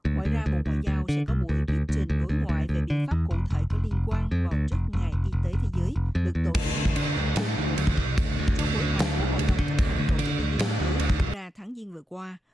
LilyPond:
<<
  \new Staff \with { instrumentName = "Picked electric bass" } { \clef bass \time 4/4 \key d \minor \tempo 4 = 148 d,8 d,8 d,8 d,8 d,8 d8 c,8 d,8 | d,8 d,8 d,8 d,8 d,8 d,8 d8 e,8 | f,,8 f,,8 f,,8 f,,8 f,,8 f,8 d,8 f,,8 | f,,8 f,,8 f,,8 f,,8 f,,8 f,,8 f,8 e,8 |
d,8 d,8 d8 d,8 a,8 d,8 d,8 c,8 | d,8 d,8 d,8 d,8 d,8 c,8 d,8 d8 | d,8 d,8 d8 d,8 a,8 d,8 d,8 c,8 | }
  \new DrumStaff \with { instrumentName = "Drums" } \drummode { \time 4/4 r4 r4 r4 r4 | r4 r4 r4 r4 | r4 r4 r4 r4 | r4 r4 r4 r4 |
<cymc bd>8. bd16 cymc4 <cymc sn>4 cymc16 bd16 bd8 | <cymc bd>8. bd16 cymc4 <cymc sn>4 cymc16 bd16 bd8 | <cymc bd>8. bd16 cymc4 <cymc sn>4 cymc16 bd16 bd8 | }
>>